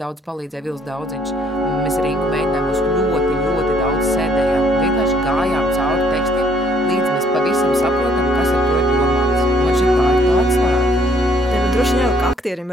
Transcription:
0.44 F#1 A3
0.51 C#4
0.93 F#5
1.00 C#4 F#4
1.41 C#5
2.12 G#4
2.69 A4
3.78 C#4
7.10 B1 B3 G#4
8.22 G#4
9.33 F#4
10.45 F#4
11.55 G#4

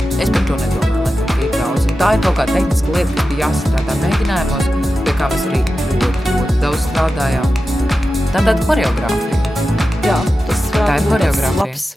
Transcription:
Already playing: B2 D3 F#3 A3 C#4 F#4 G#5
0.00 snare
0.10 B1, open hi-hat, tambourine, shaker
0.24 B1, closed hi-hat, shaker
0.34 F#1, kick, snare, clap, closed hi-hat, tambourine, shaker
0.47 finger snap, closed hi-hat
0.58 F#1, open hi-hat, tambourine, shaker
0.70 snare, closed hi-hat, shaker
0.82 A1 C#3 E3 A3 B3 E4 B4 E5, kick, closed hi-hat, tambourine, shaker
0.94 E4, closed hi-hat
1.05 A1 E4, kick, open hi-hat, tambourine, shaker
1.18 A4, closed hi-hat, shaker
1.29 A1 E4, kick, snare, clap, closed hi-hat, tambourine, shaker
1.41 A4, finger snap, snare, closed hi-hat
1.53 A1 C#4 E4 C#5, open hi-hat, tambourine, shaker
1.65 E4, closed hi-hat, shaker
1.76 A1 B4, kick, closed hi-hat, tambourine, shaker
1.89 E4, finger snap, closed hi-hat
2.00 A1 G#4, snare, open hi-hat, tambourine, shaker
2.12 A1 E4, closed hi-hat, shaker
2.24 A1 G#4, kick, snare, clap, closed hi-hat, tambourine, shaker
2.36 E4, finger snap, snare, closed hi-hat
2.47 A1 C#4 E4 C#5, open hi-hat, tambourine, shaker
2.59 E4, closed hi-hat, shaker
2.71 D2 A2 D3 F#3 A3 F#4, kick, closed hi-hat, tambourine, shaker
2.83 D4, snare, closed hi-hat
2.94 F#2 D4, kick, clap, open hi-hat, tambourine, shaker
3.07 D4, snare, closed hi-hat, shaker
3.18 D2 E4, kick, snare, clap, closed hi-hat, tambourine, shaker
3.31 D4, finger snap, snare, closed hi-hat
3.42 D2 D4, open hi-hat, tambourine, shaker
3.54 D4, closed hi-hat, shaker
3.65 D2 E4, kick, closed hi-hat, tambourine, shaker
3.78 finger snap, snare, closed hi-hat
3.88 D2, snare, open hi-hat, tambourine, shaker
4.01 D2, snare, closed hi-hat, shaker
4.13 D1, kick, clap, closed hi-hat, tambourine, shaker
4.25 finger snap, snare, closed hi-hat, tambourine
4.36 D1, snare, open hi-hat, shaker
4.49 closed hi-hat, tambourine, shaker
4.59 F#1 C#3 A3 C#4 F#4 G#4 C#5, kick, closed hi-hat, tambourine, shaker
4.72 F#3, closed hi-hat
4.83 F#1 F#3, kick, open hi-hat, tambourine, shaker
4.96 E4, closed hi-hat, shaker
5.07 F#1 F#3, kick, snare, clap, closed hi-hat, tambourine, shaker
5.20 E4, finger snap, snare, closed hi-hat
5.30 F#1 F#3 E4 E5, open hi-hat, tambourine, shaker
5.43 F#3, closed hi-hat, shaker
5.54 F#1 F#4, kick, closed hi-hat, tambourine, shaker
5.67 F#3, finger snap, closed hi-hat
5.78 F#1 D4, snare, open hi-hat, tambourine, shaker
5.90 F#1 F#3, closed hi-hat, shaker
6.01 F#1 C#4, kick, snare, clap, closed hi-hat, tambourine, shaker
6.14 F#3, finger snap, snare, closed hi-hat
6.25 F#1 F#3 F#4 F#5, open hi-hat, tambourine, shaker
6.38 F#3, closed hi-hat, shaker
6.49 B1 B2 D3, kick, closed hi-hat, tambourine, shaker
6.61 B3, snare, closed hi-hat
6.72 D2 B3, kick, clap, open hi-hat, tambourine, shaker
6.85 B3, snare, closed hi-hat, shaker
6.96 B1 E4, kick, snare, clap, closed hi-hat, tambourine, shaker
7.09 B3, finger snap, snare, closed hi-hat
7.20 B1 B3, open hi-hat, tambourine, shaker
7.32 B3, closed hi-hat, shaker
7.43 B1 C#4, kick, closed hi-hat, tambourine, shaker
7.56 finger snap, snare, closed hi-hat
7.67 B1, open hi-hat, tambourine, shaker
7.79 B1, closed hi-hat, shaker
7.90 F#1, kick, snare, clap, closed hi-hat, tambourine, shaker
8.03 finger snap, closed hi-hat
8.14 F#1, open hi-hat, tambourine, shaker
8.26 snare, closed hi-hat, shaker
8.38 A1 C#3 E3 A3 B3 E4 E5, kick, closed hi-hat, tambourine, shaker
8.50 A3, closed hi-hat
8.61 A1 A3, kick, open hi-hat, tambourine, shaker
8.73 D4, closed hi-hat, shaker
8.85 A1 A3, kick, snare, clap, closed hi-hat, tambourine, shaker
8.97 C#4, finger snap, snare, closed hi-hat
9.09 A1 A3 G#4 G#5, open hi-hat, tambourine, shaker
9.21 A3, closed hi-hat, shaker
9.32 A1 E4, kick, closed hi-hat, tambourine, shaker
9.45 A3, finger snap, closed hi-hat
9.56 A1 C#4, snare, open hi-hat, tambourine, shaker
9.68 A1 A3, closed hi-hat, shaker
9.79 A1 C#4, kick, snare, clap, closed hi-hat, tambourine, shaker
9.92 A3, finger snap, snare, closed hi-hat
10.03 A1 A3 F#4 F#5, snare, open hi-hat, tambourine, shaker
10.09 snare, tambourine
10.15 A3, snare, closed hi-hat, tambourine, shaker
10.21 snare, tambourine
10.26 D2 D3 F#3 F#4 A4, kick, closed hi-hat, tambourine, shaker
10.39 A3, snare, closed hi-hat, shaker
10.50 F#2 A3, kick, clap, open hi-hat, tambourine, shaker
10.62 A3, snare, closed hi-hat, shaker
10.74 D2 D4, kick, snare, clap, closed hi-hat, tambourine, shaker
10.86 A3, finger snap, snare, closed hi-hat, shaker
10.97 D2 A3, open hi-hat, tambourine, shaker
11.10 A3, closed hi-hat, shaker
11.21 F#2 C#4, kick, snare, closed hi-hat, tambourine, shaker
11.33 finger snap, kick, snare, closed hi-hat, shaker
11.44 F#2, snare, open hi-hat, tambourine, shaker
11.51 snare, tambourine
11.57 F#2, snare, closed hi-hat, tambourine, shaker

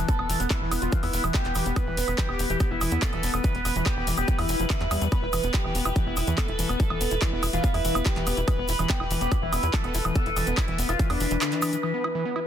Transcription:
Already playing: B4
0.09 B3 A4, kick, closed hi-hat, shaker
0.19 E1 B3, high woodblock
0.29 E1 E3, open hi-hat, shaker
0.40 E1 B3, closed hi-hat, shaker
0.50 B3 E4, kick, clap, closed hi-hat, high woodblock, shaker
0.61 E1 E3
0.71 E1 B3, open hi-hat, high woodblock, shaker
0.82 E1 B3 F4, closed hi-hat, shaker
0.92 E3, kick, closed hi-hat, shaker
1.03 E2 B3 E4, open hi-hat, high woodblock
1.13 E1 B3, open hi-hat, shaker
1.24 E1 E3, closed hi-hat, high woodblock, shaker
1.34 B3 G4, kick, clap, closed hi-hat, shaker
1.45 E1 B3, clap, closed hi-hat
1.55 E1 E3, open hi-hat, high woodblock, shaker
1.66 E1 B3, closed hi-hat, shaker
1.76 B3 B4, kick, closed hi-hat, high woodblock, shaker
1.87 E1 E3
1.97 E1 B3, open hi-hat, shaker
2.08 E1 B3, closed hi-hat, high woodblock, shaker
2.18 E3 G4, kick, clap, closed hi-hat, shaker
2.29 E1 B3, high woodblock
2.39 E1 B3, open hi-hat, shaker
2.50 E1 E3 G4, closed hi-hat, shaker
2.60 B3, kick, closed hi-hat, high woodblock, shaker
2.71 E1 B3 E4
2.81 E1 E3, open hi-hat, high woodblock, shaker
2.91 E2 B3, closed hi-hat, shaker
3.02 A4, kick, clap, closed hi-hat, shaker
3.13 E1 E3, closed hi-hat, high woodblock
3.23 E1 B3, open hi-hat, shaker
3.33 E1 B3, closed hi-hat, high woodblock, shaker
3.44 E3 B4, kick, closed hi-hat, shaker
3.55 E1 B3, closed hi-hat
3.65 E1 B3, open hi-hat, high woodblock, shaker
3.76 E1 E3, closed hi-hat, shaker
3.86 B3 G4, kick, clap, closed hi-hat, high woodblock, shaker
3.97 E1 B3
4.07 E1 E3, open hi-hat, shaker
4.17 E1 B3 G4, closed hi-hat, high woodblock, shaker
4.28 B3, kick, closed hi-hat, shaker
4.39 E2 E3 E4, open hi-hat, high woodblock
4.49 E1 E3, open hi-hat, shaker
4.60 F1 F3, closed hi-hat, shaker
4.70 D3 E4, kick, clap, closed hi-hat, high woodblock, shaker
4.81 E2 E3, clap, closed hi-hat
4.91 E2 G3, open hi-hat, high woodblock, shaker
5.01 E2 G3, closed hi-hat, shaker
5.12 B3 B4, kick, closed hi-hat, high woodblock, shaker
5.22 E1 E4
5.33 E1 E3, open hi-hat, high woodblock, shaker
5.43 E1 B3, closed hi-hat, shaker
5.53 E4 G4, kick, clap, closed hi-hat, shaker
5.64 E1 E3, high woodblock
5.75 E1 B3, open hi-hat, shaker
5.85 E1 E4 G4, closed hi-hat, high woodblock, shaker
5.96 E3, kick, closed hi-hat, shaker
6.06 E1 B3 E4
6.16 E1 E4, open hi-hat, high woodblock, shaker
6.27 E2 E3, closed hi-hat, shaker
6.38 A4, kick, clap, closed hi-hat, high woodblock, shaker
6.48 E1 E4, closed hi-hat
6.59 E1 E3, open hi-hat, shaker
6.69 E1 B3, closed hi-hat, high woodblock, shaker
6.80 E4 A4, kick, closed hi-hat, shaker
6.90 E1 E3, high woodblock
7.01 E1 B3, open hi-hat, shaker
7.11 E1 E4, closed hi-hat, shaker
7.22 E3 E4, kick, clap, closed hi-hat, high woodblock, shaker
7.32 E1 B3
7.43 E1 E4, open hi-hat, high woodblock, shaker
7.53 E1 E3 F4, closed hi-hat, shaker
7.64 B3, kick, closed hi-hat, shaker
7.74 E2 E4, open hi-hat, high woodblock
7.85 E1 E3, open hi-hat, shaker
7.95 E1 B3, closed hi-hat, high woodblock, shaker
8.05 E4 G4, kick, clap, closed hi-hat, shaker
8.16 E1 E3, clap, closed hi-hat
8.27 E1 B3, open hi-hat, high woodblock, shaker
8.37 E1 E4, closed hi-hat, shaker
8.48 E3 B4, kick, closed hi-hat, high woodblock, shaker
8.58 E1 B3
8.68 E1 E4, open hi-hat, shaker
8.79 E1 E3, closed hi-hat, high woodblock, shaker
8.89 G4, kick, clap, closed hi-hat, shaker
9.00 E1 E4, high woodblock
9.11 E1 E3, open hi-hat, shaker
9.21 E1 B3 G4, closed hi-hat, shaker
9.32 E4, kick, closed hi-hat, high woodblock, shaker
9.42 E1 E3 E4
9.53 E1 B3, open hi-hat, high woodblock, shaker
9.63 E2 E4, closed hi-hat, shaker
9.74 E3 A4, kick, clap, closed hi-hat, shaker
9.84 E1 B3, closed hi-hat, high woodblock
9.94 E1 E4, open hi-hat, shaker
10.05 E1 E3, closed hi-hat, high woodblock, shaker
10.15 B3 A4, kick, closed hi-hat, shaker
10.26 E1 E4, closed hi-hat
10.36 E1 E3, open hi-hat, high woodblock, shaker
10.47 E1 B3, closed hi-hat, shaker
10.57 E4, kick, clap, closed hi-hat, high woodblock, shaker
10.68 E1 E3, closed hi-hat
10.78 E1 B3, open hi-hat, shaker
10.88 E1 E4 F4, closed hi-hat, high woodblock, shaker
10.99 E3, kick, closed hi-hat, shaker
11.10 E2 B3 D4, open hi-hat, high woodblock
11.20 E1 E3, open hi-hat, shaker
11.31 E1 E3, closed hi-hat, shaker
11.41 D3 D4, clap, closed hi-hat, high woodblock, shaker
11.52 E3, clap, closed hi-hat
11.62 E3, open hi-hat, high woodblock, shaker
11.73 E3, closed hi-hat, shaker
11.83 E3 B4, high woodblock
11.94 B3
12.04 E4, high woodblock
12.15 E3
12.25 B3
12.36 E4, high woodblock

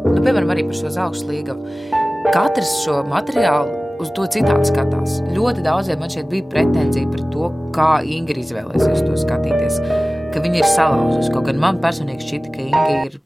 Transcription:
Already playing: D5
0.05 G2 D3 A#3 F4 A#4
1.92 A5
2.25 A#4 D5 G5
3.36 A#4 D5 F5
4.39 F2 C3 G#3 D#4 D5
4.45 G#4 G5
6.54 E2 B2 F#3
6.58 D4 G#4
8.75 D#2 A#2 D3 F3 G4
8.80 G4 A#4 D#5
9.51 D5
9.90 D#5
10.60 A#4 D5 G5
10.91 A#2 D#3 C4 F4
12.73 D#5 G5 A#5

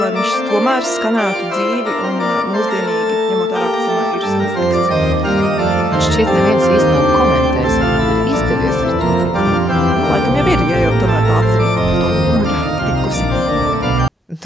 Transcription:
0.15 A#3 D5
0.33 C4
0.49 D4 C5
0.66 E4
0.84 F4 A#4
1.18 G4 D5
1.35 F4
1.51 E4 C5
1.86 D4 A#4
2.03 C4
2.20 A#3 D5
2.54 A3 C5
2.70 A#4
2.87 A4
3.55 A#3 G4
3.72 A#3
3.89 A3
4.23 G2 G3 A4
4.40 A#4
4.56 F2 F3 C5
4.74 D5
4.90 D#2 D#3 C4 D#5
5.24 G2 G3 A#3 F5
5.42 D#5
5.58 F2 F3 A3 D5
5.93 D#2 D#3 C5
6.09 A#4
6.27 G2 G3 C4 A4
6.61 F2 F3 G4
6.78 D#2 D#3
6.96 D2 D3
7.64 A1 A2 C4 A4
7.81 F4
7.99 E4
8.33 A#1 A#2 D4
8.50 C2 C3
8.67 D2 D3 C4
8.84 E2 E3
9.01 F2 F3 A#3 A#4
9.35 G2 G3 D4 F4
9.52 F2 F3
9.69 E2 E3 C4 G4
10.04 D2 D3 A#3
10.21 C2 C3
10.39 A#1 A#2 D4
10.73 A1 A2 C4
10.91 A#3
11.08 A3 A4
11.25 A#4
11.42 C5
11.59 D5
11.76 F1 F2 C4 D#5
11.94 F2 F3
12.11 D#2 D#3
12.45 D2 D3 D4 F5
12.62 D#4
12.79 C2 C3 F4
12.97 D#4
13.13 A#1 A#2 D4 D5
13.31 C4
13.48 D2 D3 A#3
13.66 A3
13.82 B1 B2 D4 F5
13.99 G5

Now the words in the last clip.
lai viņš tomēr skanētu dzīvi un mūsdienīgi, ņemot vērā, ka tas ir sens teksts? Man šķiet, neviens īsti nav komentējis, vai man ir izdevies ar to tikt galā. Nu, laikam jau ir, ja jau tomēr tā atzinība par to lomu ir tikusi. Nu,